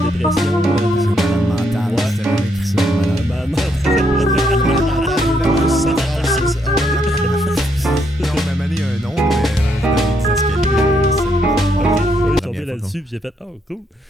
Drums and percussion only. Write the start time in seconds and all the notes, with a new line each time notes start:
0.37 snare, hi-hat pedal, ride
0.64 ride
0.78 ride
1.18 snare, hi-hat pedal, ride
1.58 ride
1.98 snare, hi-hat pedal, ride
2.24 ride
2.38 ride
2.78 snare, hi-hat pedal, ride
3.03 ride
3.17 ride
3.57 snare, hi-hat pedal, ride
3.84 ride
3.98 ride
4.38 snare, hi-hat pedal, ride
4.77 ride
5.17 snare, hi-hat pedal, ride
5.44 ride
5.57 ride
5.97 snare, hi-hat pedal, ride
6.24 snare, ride
6.37 ride
6.77 snare, hi-hat pedal, ride
7.04 ride
7.17 ride
7.57 snare, hi-hat pedal, ride
7.97 ride
8.23 snare
8.37 snare, hi-hat pedal, ride
8.77 ride
9.17 hi-hat pedal
9.30 snare
9.44 snare
9.57 kick, crash
9.97 snare, hi-hat pedal, ride
10.37 ride
10.63 kick, ride
10.77 hi-hat pedal
11.04 ride
11.18 ride
11.57 snare, hi-hat pedal, ride
11.97 ride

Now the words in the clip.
dépression. euh, c'est ça. Un malade mental. Ouais. C'était vraiment écrit ça. Malade Un malade mental. Le malade mental, deux Le points. mental. phrase, c'est ça. Ah ouais. non, mais Mané, il y a un nom, là, mais euh, dans les didascalies, euh, c'est le malade mental. les ouais, je suis tombé là-dessus, puis j'ai fait, oh, cool.